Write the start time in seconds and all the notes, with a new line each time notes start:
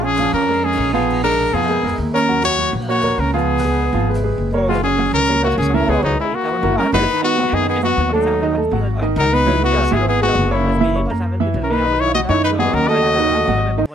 Already playing: A#1 F3 F4 F5
0.04 C#4 G#4
0.18 F3 F4 F5
0.33 F2 C#4 A#4
0.48 G#3 G#4 A#4
0.63 G#3 C#4 G#4 A#4
0.78 A#1
0.93 F3 B3 F4 G#4 F5
1.24 G#3 D4 G#4 A#4
1.53 F2 F3 B3 F4 G#4 F5
1.69 G#3 G#4 A#4
1.83 F2 G#3 G#4 A#4
1.98 D#2
2.13 A#3 C#4 A#4 C#5
2.28 F#3 F#4 F#5
2.44 F#4 C#5
2.58 F#3 F#4 F#5
2.73 A#1
2.88 A#3 F#4 A#4 C#5
3.03 A#3 A#4 C#5
3.18 C#2 C#4 A#4
3.33 F3 B3 F4 G#4 F5
3.63 G#3 G#4 B4
3.93 G#1 F3 F4 F5
4.09 G#3 G#4 B4
4.23 G#3 G#4 B4
4.38 F#1
4.54 A#3 A#4 C#5
4.68 F#3 G#3 F4 F#4 F#5
4.83 C#4 G#4
4.98 F#3 F#4 F#5
5.12 C#2 C#4 A#4
5.29 A#3 A#4 C#5
5.44 A#3 F#4 A#4 C#5
5.58 C#2 C#4 G#4
5.73 E3 C#4 E4 A#4 E5
5.88 C#2 B3 G#4 B4 C#5
6.03 C#2 F#3 D#4 G#4 B4 C#5
6.19 G#3 E4
6.34 A#3 F#4
6.63 F#1 E4 F#4 A#4
6.78 C#4 A#4
6.92 F#1 D#4 E4 F#4 A#4 B4
7.08 D#3 D#4 D#5
7.23 B3 F#4
7.38 F#3 F#4 F#5
7.52 F#2 D#3 B3 D#4 G#4 D#5
7.69 B3 G#4
7.83 F#3 B3 F#4 F#5
7.97 D#2
8.12 F#3 A3 D#4 A4 A5
8.42 D#3 D#4 D#5
8.57 A3 A4 A5
8.71 G#1 F#3 F#4 F#5
9.02 D#3 D#4 D#5
9.16 C#2 D#4 A#4
9.32 B3 D#4 B4 B5
9.47 E3 E4 E5
9.63 B3 F#4
9.76 G#3 G#4 G#5
9.91 G#1 E3 B3 E4 G#4 E5
10.08 B3 G#4
10.21 G#3 B3 F#4 G#4 G#5
10.35 F#1
10.51 A#3 C#4 E4 C#5 C#6
10.81 E3 E4 E5
10.95 C#4 C#5 C#6
11.10 F#2 A#3 A#4 A#5
11.40 E3 E4 E5
11.54 B1
11.62 C#4 A#4
11.70 A#3 D#4 A#4 B4 A#5
11.84 D#3 D#4 D#5
12.00 E4 C#5
12.14 F#3 F#4 D#5 F#5
12.29 F#2 D#3 D#4 E4 C#5 D#5
12.43 D#4 B4
12.58 F#3 B3 F#4 G#4 F#5
12.73 D#2 C#4 A#4
12.87 A3 F#4 A4 D#5 A5
13.18 D#3 D#4 D#5
13.33 A3 A4 A5
13.47 G#1 F#3 F#4 F#5
13.77 D#3 D#4 D#5